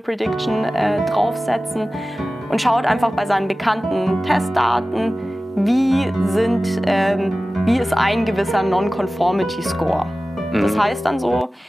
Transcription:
0.25 B2 D3 B3 F#4
0.49 D3
0.74 B3
0.98 E4
1.22 B3
1.47 B3
1.71 B3
1.94 D4
2.18 B2 C#4
2.41 D3
2.66 B3
2.89 B3
3.13 D4
3.36 B3
3.61 B3
3.83 E4
4.06 F#2 F#3 A#3 C#4 F#4
4.30 F#3
4.55 C#4
4.77 A#3
4.99 C#4
5.22 C#4
5.69 A#3
5.91 F#2
6.14 F#3
6.39 C#4
6.62 A#3
6.85 C#4
7.08 F#4
7.31 G2
7.55 F#2
7.76 E2 G4
8.00 B3
8.24 E4
8.48 A#4
8.71 G4
8.94 G4
9.19 G4
9.42 B4
9.64 E2 C#5
9.88 B3
10.37 D5
10.62 C#5
10.83 G4
11.30 E2 B4

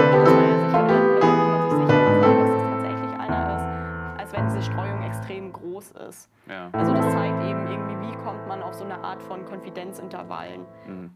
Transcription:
Already playing: D3 D4 B4
0.13 B3 G4
0.26 E3 C4 A4
0.74 A3 F4
0.89 B3 G4
1.21 E3 B3 G#4
1.71 D3
1.89 B2 D4 B4
2.06 G#2
2.23 A2 A3 C4 A4
3.28 E2
4.37 A1
6.74 A2
6.81 E3
6.87 C4
6.93 E4
7.00 A4
7.06 C5

